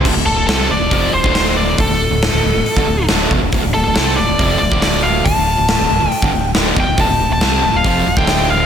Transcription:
0.04 fingered electric bass D1, distorted electric guitar D2 A2, kick, crash
0.15 fingered electric bass D1, distorted electric guitar D2 A2
0.25 fingered electric bass D1, distorted electric guitar D2 A2, lead electric guitar A4
0.35 fingered electric bass D1, distorted electric guitar D2 A2, lead electric guitar A4
0.46 fingered electric bass C2, distorted electric guitar C3 G3 C4, lead electric guitar A4, snare, open hi-hat
0.69 fingered electric bass D1, distorted electric guitar D2 A2, lead electric guitar D5
0.80 fingered electric bass D1, distorted electric guitar D2 A2
0.89 fingered electric bass F1, distorted electric guitar F2 C3 F3, kick, open hi-hat
1.12 fingered electric bass D1, distorted electric guitar D2 A2, lead electric guitar C5
1.23 fingered electric bass D1, distorted electric guitar D2 A2 D3, kick
1.35 lead electric guitar C5, snare, open hi-hat
1.57 lead electric guitar D5
1.78 fingered electric bass D1, distorted electric guitar D2 A2, lead electric guitar A4, kick, open hi-hat
1.89 fingered electric bass D1, distorted electric guitar D2 A2
2.10 fingered electric bass D1, distorted electric guitar D2 A2
2.22 snare, open hi-hat
2.33 fingered electric bass D1, distorted electric guitar D2 A2
2.44 fingered electric bass D1, distorted electric guitar D2 A2
2.55 fingered electric bass D1, distorted electric guitar D2 A2
2.66 muted overdriven electric guitar stroke, muted distorted electric guitar stroke, open hi-hat
2.76 fingered electric bass G1, distorted electric guitar G2 D3, kick
2.88 fingered electric bass D1, distorted electric guitar D2 A2
3.08 fingered electric bass D1, distorted electric guitar D2 A2 D3, snare, open hi-hat
3.31 fingered electric bass E1, distorted electric guitar E2 B2, kick
3.42 fingered electric bass D1, distorted electric guitar D2 A2
3.52 fingered electric bass D1, distorted electric guitar D2 A2, kick, open hi-hat
3.64 fingered electric bass D1, distorted electric guitar D2 A2
3.74 fingered electric bass D1, distorted electric guitar D2 A2, lead electric guitar A4
3.84 fingered electric bass D1, distorted electric guitar D2 A2, lead electric guitar A4
3.95 fingered electric bass C2, distorted electric guitar C3 G3 C4, lead electric guitar A4, snare, open hi-hat
4.16 fingered electric bass D1, distorted electric guitar D2 A2, lead electric guitar D5
4.29 fingered electric bass D1, distorted electric guitar D2 A2
4.39 fingered electric bass F1, distorted electric guitar F2 C3 F3, kick, open hi-hat
4.58 fingered electric bass D1, distorted electric guitar D2 A2, lead electric guitar D5
4.71 fingered electric bass D1, distorted electric guitar D2 A2 D3, kick
4.82 lead electric guitar D5, snare, open hi-hat
5.03 lead electric guitar F5
5.25 fingered electric bass D1, distorted electric guitar D2 A2, lead electric guitar A5, kick, open hi-hat
5.36 fingered electric bass D1, distorted electric guitar D2 A2
5.57 fingered electric bass D1, distorted electric guitar D2 A2
5.68 snare, open hi-hat
5.79 fingered electric bass D1, distorted electric guitar D2 A2
5.89 fingered electric bass D1, distorted electric guitar D2 A2
6.00 fingered electric bass D1, distorted electric guitar D2 A2
6.11 lead electric guitar G5, muted overdriven electric guitar stroke, muted distorted electric guitar stroke, muted fingered electric bass stroke, open hi-hat
6.22 fingered electric bass G1, distorted electric guitar G2 D3, kick
6.33 fingered electric bass D1, distorted electric guitar D2 A2
6.55 fingered electric bass D1, distorted electric guitar D2 A2 D3, snare, open hi-hat
6.76 fingered electric bass E1, distorted electric guitar E2 B2, kick
6.80 lead electric guitar G5
6.87 fingered electric bass D1, distorted electric guitar D2 A2
6.98 fingered electric bass D1, distorted electric guitar D2 A2, lead electric guitar A5, kick, open hi-hat
7.08 fingered electric bass D1, distorted electric guitar D2 A2
7.18 fingered electric bass D1, distorted electric guitar D2 A2
7.30 fingered electric bass D1, distorted electric guitar D2 A2, lead electric guitar A5
7.41 fingered electric bass C2, distorted electric guitar C3 G3 C4, snare, open hi-hat
7.63 fingered electric bass D1, distorted electric guitar D2 A2
7.74 fingered electric bass D1, distorted electric guitar D2 A2, lead electric guitar F5
7.84 fingered electric bass F1, distorted electric guitar F2 C3 F3, kick, open hi-hat
8.06 fingered electric bass D1, distorted electric guitar D2 A2
8.17 fingered electric bass D1, distorted electric guitar D2 A2 D3, lead electric guitar G5, kick
8.27 snare, open hi-hat
8.50 lead electric guitar F5

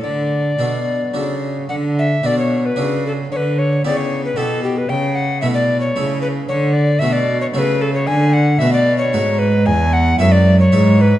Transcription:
0.02 cello D3, harpsichord D3, recorder D5
0.59 cello B2, harpsichord B2 D4 F#4 A4
1.14 harpsichord C#3 D4 F#4 A4, cello C#3
1.69 harpsichord D3, cello D3, recorder F#5
1.99 recorder E5
2.23 harpsichord B2 D4 F#4 A4, cello B2, recorder D5
2.39 recorder C#5
2.66 recorder B4
2.76 harpsichord C#3 D4 F#4 A4, cello C#3
3.07 recorder A4
3.32 harpsichord D3, cello D3, recorder C#5
3.37 recorder B4
3.59 recorder C#5
3.85 harpsichord C#3 B3 E4 G4, cello C#3, recorder D5
3.97 recorder C#5
4.25 recorder B4
4.36 harpsichord B2 B3 E4 G4, cello B2, recorder A4
4.64 recorder G4
4.78 recorder B4
4.89 cello C#3, harpsichord C#3, recorder G5
5.15 recorder F#5
5.41 harpsichord B2 A3 E4 A4, cello B2, recorder E5
5.54 recorder D5
5.80 recorder C#5
5.96 harpsichord C#3 A3 E4 A4, cello C#3
6.21 recorder B4
6.48 harpsichord D3, cello D3, recorder C#5
6.73 recorder D5
6.99 harpsichord B2 A3 F#4 A4, cello B2, recorder E5
7.13 recorder D5
7.41 recorder C#5
7.54 harpsichord C#3 A3 F#4 A4, cello C#3, recorder C#5
7.58 recorder B4
7.81 recorder A4
7.94 recorder C#5
8.07 harpsichord D3, cello D3, recorder G#5
8.33 recorder F#5
8.59 harpsichord B2 A3 F#4 B4, cello B2, recorder E5
8.73 recorder D5
8.98 recorder C#5
9.13 harpsichord G#2 A3 F#4 B4, cello G#2
9.39 recorder B4
9.66 harpsichord E2, cello E2, recorder G#5
9.93 recorder F#5
10.19 harpsichord F#2 G#3 E4 B4, cello F#2, recorder E5
10.32 recorder D5
10.60 recorder C#5
10.72 harpsichord G#2 G#3 E4 B4, cello G#2
11.01 recorder B4

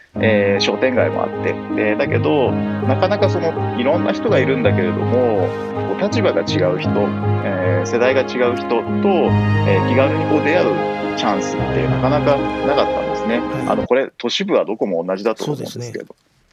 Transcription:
0.15 cello section G#2, grand piano G#2, viola section C4 D#4
0.56 cello section G#2, viola section C4 D#4, grand piano G#4
0.95 cello section G#2, viola section C4 D#4, grand piano A#4
1.33 cello section G#2, viola section C4 D#4, grand piano G#4
1.70 cello section G#2, viola section C4 D#4, grand piano D#4
2.06 cello section G#2, grand piano D#3, viola section D#4
2.10 viola section C4
2.45 grand piano G#2, cello section G#2, viola section C#4 D#4
2.82 cello section G#2, viola section C#4 D#4, grand piano G4
3.19 cello section G#2, viola section C#4 D#4, grand piano G#4
3.57 cello section G#2, viola section C#4 D#4, grand piano G4
3.92 cello section G#2, viola section C#4 D#4, grand piano D#4
4.28 cello section G#2, grand piano D#3, viola section C#4 D#4
4.64 grand piano G#2, cello section G#2, viola section C4 D#4
5.01 cello section G#2, viola section C4 D#4, grand piano G#4
5.36 cello section G#2, viola section C4 D#4, grand piano A#4
5.72 cello section G#2, viola section C4 D#4
5.76 grand piano G#4
6.10 cello section G#2, viola section C4 D#4, grand piano D#4
6.47 cello section G#2, grand piano D#3, viola section C4 D#4
6.84 grand piano G#2, cello section G#2, viola section C#4 F4
7.23 cello section G#2, viola section C#4 F4, grand piano G#4
7.62 cello section G#2, viola section C#4 F4, grand piano A#4
8.03 cello section G#2, viola section C#4 F4, grand piano G#4
8.43 cello section G#2, viola section C#4 F4, grand piano F4
8.86 cello section G#2, grand piano G#3, viola section C#4 F4
9.25 double bass section G#1, grand piano G#2, cello section G#2, viola section C3 G#4, violin section D#5 A#5
9.46 viola section D#3
9.53 grand piano D#3
9.64 viola section G#3, violin section C#5
9.80 grand piano C4
9.85 viola section C4
10.02 viola section G#3, grand piano D#4, violin section C5 G#5
10.23 viola section D#3
10.29 grand piano G#4
10.41 viola section C3
10.54 grand piano C5
10.60 viola section D#3
10.77 viola section G#3, grand piano G#4, violin section C5 F5
10.99 viola section C4, grand piano D#4
11.16 viola section G#3, violin section A#4
11.31 grand piano C4
11.39 viola section D#3
11.58 grand piano C2, double bass section C2, cello section C3, viola section C3, violin section C5 D#5
11.81 viola section D#3
11.87 grand piano C3
12.01 viola section G#3, violin section G#5
12.12 grand piano C4
12.23 viola section C4
12.38 viola section G#3, grand piano D#4
12.59 viola section D#3
12.63 grand piano G#4
12.76 viola section C3
12.87 grand piano C5
12.94 viola section D#3
13.10 viola section G#3, grand piano G#4
13.30 viola section C4
13.36 grand piano D#4
13.47 viola section G#3
13.60 grand piano C4
13.65 viola section D#3
13.80 double bass section F1, cello section F2, grand piano F2, viola section C3 G#4, violin section A#4 G5

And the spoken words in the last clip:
えー、商店街もあってでだけどなかなかそのいろんな人がいるんだけれどもこう立場が違う人、えー、世代が違う人とえー、気軽にこう出会うチャンスってなかなかなかったんですね。はい、あのこれ都市部はどこも同じだと思うんですけど。